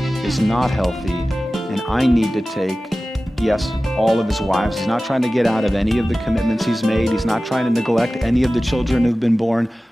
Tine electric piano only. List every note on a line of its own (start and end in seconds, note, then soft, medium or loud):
0.00 0.16 C3 medium
0.00 0.16 A#3 medium
0.00 0.16 G4 medium
0.27 0.36 C3 medium
0.27 0.36 A#3 medium
0.27 0.36 E4 medium
0.39 0.74 C3 medium
0.39 0.74 A#3 medium
0.39 0.74 E4 medium
0.84 1.53 F3 soft
0.84 1.53 C4 soft
0.84 1.53 E4 medium
1.31 1.55 C5 medium
1.54 1.75 F3 soft
1.54 1.75 C4 soft
1.54 1.75 E4 medium
1.54 1.97 A4 medium
2.01 2.44 E4 medium
3.38 3.69 F3 soft
3.38 3.69 C4 soft
3.38 3.69 E4 medium
3.86 4.06 C5 medium
4.08 4.51 D5 medium
4.54 4.74 F3 soft
4.54 4.74 C4 soft
4.54 4.75 E4 medium
4.54 4.97 C5 medium
5.91 6.22 G3 medium
5.91 6.22 A#3 soft
5.91 6.23 D4 medium
6.15 6.36 E5 loud
6.37 6.80 D5 medium
6.83 7.04 G3 soft
6.83 7.04 A#3 soft
6.83 7.04 D4 soft
6.83 7.07 C5 medium
7.07 7.31 A#4 medium
7.30 8.41 G4 medium
8.44 9.09 E3 medium
8.44 9.09 A#3 soft
8.44 9.09 D4 medium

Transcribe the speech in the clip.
is not healthy, and I need to take yes, all of his wives. He's not trying to get out of any of the commitments he's made. He's not trying to neglect any of the children who've been born,